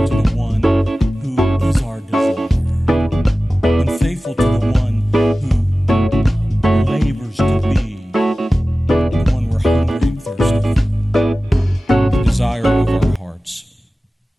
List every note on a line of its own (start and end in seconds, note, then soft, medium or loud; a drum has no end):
0.11 0.24 G#1 medium
0.11 0.21 C#3 medium
0.11 0.19 C#4 medium
0.11 0.19 E4 medium
0.11 0.19 A4 medium
0.11 0.19 C#5 medium
0.11 closed hi-hat soft
0.25 0.46 A1 medium
0.25 kick loud
0.25 cross-stick loud
0.25 closed hi-hat medium
0.49 0.62 G#1 medium
0.49 closed hi-hat soft
0.63 0.84 F#1 medium
0.63 0.79 C#4 medium
0.63 0.84 E4 medium
0.63 0.80 E4 medium
0.63 0.84 F#4 medium
0.63 0.84 A4 medium
0.63 0.80 A4 medium
0.63 0.84 C#5 medium
0.63 0.80 C#5 medium
0.63 closed hi-hat medium
0.86 0.95 C#4 soft
0.86 0.95 E4 medium
0.86 0.94 A4 medium
0.86 0.94 C#5 medium
0.86 closed hi-hat soft
1.01 1.17 A2 medium
1.01 kick loud
1.01 closed hi-hat medium
1.24 closed hi-hat soft
1.38 1.72 F#1 medium
1.38 1.54 C#3 medium
1.38 1.54 C#4 medium
1.38 1.58 E4 medium
1.38 1.55 E4 medium
1.38 1.58 F#4 medium
1.38 1.59 A4 medium
1.38 1.55 A4 medium
1.38 1.59 C#5 loud
1.38 1.55 C#5 medium
1.38 closed hi-hat medium
1.61 1.70 C#4 medium
1.61 1.70 E4 medium
1.61 1.70 A4 medium
1.61 1.69 C#5 medium
1.61 closed hi-hat medium
1.75 kick loud
1.75 cross-stick loud
1.75 closed hi-hat medium
2.13 2.29 C#4 medium
2.13 2.34 E4 medium
2.13 2.30 E4 medium
2.13 2.34 F#4 medium
2.13 2.30 A4 medium
2.13 2.34 A4 medium
2.13 2.34 C#5 loud
2.13 2.30 C#5 medium
2.13 open hi-hat medium
2.37 2.45 C#4 soft
2.37 2.45 E4 soft
2.37 2.45 A4 medium
2.37 2.44 C#5 medium
2.51 3.08 E1 loud
2.51 kick loud
2.51 closed hi-hat medium
2.88 3.05 D3 medium
2.88 3.05 B3 medium
2.88 3.09 E4 medium
2.88 3.05 E4 medium
2.88 3.09 G#4 medium
2.88 3.05 G#4 medium
2.88 3.09 B4 medium
2.88 3.09 D5 loud
2.88 3.05 D5 medium
2.88 closed hi-hat medium
3.12 3.25 F#1 medium
3.12 3.22 E3 medium
3.12 3.20 B3 soft
3.12 3.20 E4 soft
3.12 3.20 G#4 soft
3.12 3.20 D5 medium
3.12 closed hi-hat soft
3.25 3.47 G#1 medium
3.25 kick loud
3.25 cross-stick loud
3.25 closed hi-hat medium
3.50 3.62 F#1 medium
3.50 closed hi-hat soft
3.63 3.85 E1 medium
3.63 3.80 B3 medium
3.63 3.84 E4 medium
3.63 3.80 E4 medium
3.63 3.84 G#4 medium
3.63 3.80 G#4 loud
3.63 3.84 B4 medium
3.63 3.84 D5 medium
3.63 3.81 D5 loud
3.63 closed hi-hat medium
3.86 3.95 B3 medium
3.86 3.95 E4 medium
3.86 3.95 G#4 medium
3.86 3.93 B4 soft
3.86 3.95 D5 medium
3.86 3.93 D5 soft
3.86 closed hi-hat soft
4.00 4.17 C#3 medium
4.00 kick loud
4.00 closed hi-hat medium
4.24 4.30 B4 soft
4.24 4.30 D5 soft
4.24 closed hi-hat soft
4.38 4.73 G#1 medium
4.38 4.55 B2 medium
4.38 4.55 B3 medium
4.38 4.59 E4 medium
4.38 4.55 E4 medium
4.38 4.59 G#4 medium
4.38 4.56 G#4 medium
4.38 4.59 B4 medium
4.38 4.59 D5 loud
4.38 4.56 D5 medium
4.38 closed hi-hat medium
4.60 4.70 B3 soft
4.60 4.70 E4 medium
4.60 4.70 G#4 medium
4.60 4.70 D5 medium
4.60 closed hi-hat medium
4.74 5.47 G#1 medium
4.74 kick loud
4.74 cross-stick loud
4.74 closed hi-hat medium
5.13 5.30 B3 medium
5.13 5.34 E4 medium
5.13 5.30 E4 medium
5.13 5.34 G#4 medium
5.13 5.31 G#4 medium
5.13 5.34 B4 medium
5.13 5.35 D5 loud
5.13 5.31 D5 medium
5.13 open hi-hat medium
5.51 6.08 F#1 loud
5.51 kick loud
5.51 closed hi-hat medium
5.88 6.05 B2 medium
5.88 6.05 A3 medium
5.88 6.09 E4 medium
5.88 6.06 E4 medium
5.88 6.09 F#4 medium
5.88 6.06 F#4 medium
5.88 6.09 A4 medium
5.88 6.10 C#5 loud
5.88 6.06 C#5 medium
5.88 closed hi-hat medium
6.12 6.25 G#1 medium
6.12 6.22 C#3 medium
6.12 6.21 A3 medium
6.12 6.20 E4 medium
6.12 6.20 F#4 medium
6.12 6.20 C#5 medium
6.12 closed hi-hat soft
6.26 6.47 A1 medium
6.26 kick loud
6.26 cross-stick loud
6.26 closed hi-hat medium
6.50 6.63 G#1 medium
6.50 closed hi-hat soft
6.63 6.85 F#1 medium
6.63 6.80 A3 medium
6.63 6.84 E4 medium
6.63 6.80 E4 medium
6.63 6.84 F#4 medium
6.63 6.81 F#4 medium
6.63 6.85 A4 medium
6.63 6.85 C#5 loud
6.63 6.81 C#5 loud
6.63 closed hi-hat medium
6.87 6.96 A3 soft
6.87 6.96 E4 soft
6.87 6.95 F#4 medium
6.87 6.95 C#5 medium
6.87 closed hi-hat soft
7.01 7.18 A2 medium
7.01 kick loud
7.01 closed hi-hat medium
7.25 closed hi-hat soft
7.39 7.73 F#1 medium
7.39 7.55 C#3 medium
7.39 7.55 A3 medium
7.39 7.59 E4 medium
7.39 7.56 E4 medium
7.39 7.60 F#4 medium
7.39 7.56 F#4 medium
7.39 7.60 A4 medium
7.39 7.60 C#5 loud
7.39 7.56 C#5 medium
7.39 closed hi-hat medium
7.61 7.71 A3 soft
7.61 7.71 E4 medium
7.61 7.71 F#4 medium
7.61 7.71 C#5 medium
7.61 closed hi-hat soft
7.75 kick loud
7.75 cross-stick loud
7.75 closed hi-hat medium
8.13 8.31 A3 medium
8.13 8.35 E4 medium
8.13 8.31 E4 medium
8.13 8.35 F#4 medium
8.13 8.31 F#4 medium
8.13 8.35 A4 medium
8.13 8.35 C#5 loud
8.13 8.31 C#5 medium
8.13 open hi-hat medium
8.38 8.46 A3 medium
8.38 8.46 E4 medium
8.38 8.46 F#4 medium
8.38 8.46 C#5 medium
8.52 9.09 E1 loud
8.52 kick loud
8.52 closed hi-hat medium
8.89 9.05 D3 medium
8.89 9.06 B3 medium
8.89 9.10 E4 medium
8.89 9.06 E4 medium
8.89 9.10 G#4 medium
8.89 9.07 G#4 medium
8.89 9.10 B4 medium
8.89 9.10 D5 loud
8.89 9.07 D5 medium
8.89 closed hi-hat medium
9.12 9.26 F#1 medium
9.12 9.22 E3 medium
9.12 9.22 B3 soft
9.12 9.21 E4 medium
9.12 9.21 G#4 medium
9.12 9.21 D5 medium
9.12 closed hi-hat medium
9.26 9.48 G#1 medium
9.26 kick loud
9.26 cross-stick loud
9.26 closed hi-hat medium
9.50 9.63 F#1 medium
9.50 closed hi-hat soft
9.64 9.86 E1 medium
9.64 9.81 B3 medium
9.64 9.85 E4 medium
9.64 9.81 E4 medium
9.64 9.85 G#4 medium
9.64 9.82 G#4 medium
9.64 9.85 B4 medium
9.64 9.85 D5 medium
9.64 9.82 D5 medium
9.64 closed hi-hat medium
9.88 9.97 B3 medium
9.88 9.96 E4 medium
9.88 9.96 G#4 medium
9.88 9.94 B4 soft
9.88 9.96 D5 medium
9.88 9.94 D5 soft
9.88 closed hi-hat medium
10.02 10.18 C#3 medium
10.02 kick loud
10.02 closed hi-hat medium
10.26 10.32 B4 soft
10.26 10.32 D5 soft
10.26 closed hi-hat soft
10.39 10.74 G#1 medium
10.39 10.55 B2 medium
10.39 10.56 B3 medium
10.39 10.60 E4 medium
10.39 10.57 E4 medium
10.39 10.60 G#4 medium
10.39 10.57 G#4 medium
10.39 10.60 B4 medium
10.39 10.61 D5 medium
10.39 10.57 D5 medium
10.39 closed hi-hat medium
10.62 10.72 B3 soft
10.62 10.72 E4 medium
10.62 10.71 G#4 medium
10.62 10.71 D5 medium
10.62 closed hi-hat soft
10.76 11.48 G#1 medium
10.76 kick loud
10.76 cross-stick loud
10.76 closed hi-hat medium
11.14 11.31 B3 medium
11.14 11.35 E4 medium
11.14 11.31 E4 medium
11.14 11.35 G#4 medium
11.14 11.31 G#4 loud
11.14 11.35 B4 medium
11.14 11.35 D5 loud
11.14 11.32 D5 medium
11.14 cross-stick medium
11.14 closed hi-hat medium
11.52 11.73 F#1 loud
11.52 kick loud
11.52 crash medium
11.52 high bongo medium
11.75 closed hi-hat soft
11.89 12.11 G#1 medium
11.89 12.06 B2 medium
11.89 12.06 C#4 medium
11.89 12.10 F#4 medium
11.89 12.06 F#4 medium
11.89 12.10 A4 medium
11.89 12.07 A4 medium
11.89 12.10 C#5 medium
11.89 12.07 C#5 loud
11.89 12.10 F#5 loud
11.89 closed hi-hat medium
12.13 12.26 A1 medium
12.13 12.23 C#3 medium
12.13 12.22 C#4 soft
12.13 12.21 F#4 medium
12.13 12.21 A4 medium
12.13 12.21 C#5 medium
12.13 kick medium
12.13 closed hi-hat soft
12.26 12.48 B1 medium
12.26 kick loud
12.26 cross-stick loud
12.26 closed hi-hat medium
12.51 closed hi-hat soft
12.64 12.99 A1 medium
12.64 12.81 C#4 loud
12.64 12.85 F#4 medium
12.64 12.81 F#4 medium
12.64 12.81 A4 loud
12.64 12.85 A4 medium
12.64 12.81 C#5 loud
12.64 12.85 C#5 medium
12.64 12.85 F#5 loud
12.64 closed hi-hat medium
12.64 high bongo medium
12.87 12.96 C#4 medium
12.87 12.96 F#4 medium
12.87 12.96 A4 medium
12.87 12.95 C#5 medium
12.87 closed hi-hat soft
13.02 13.16 F#1 loud
13.02 13.16 A2 medium
13.02 kick loud
13.02 closed hi-hat medium
13.02 high bongo medium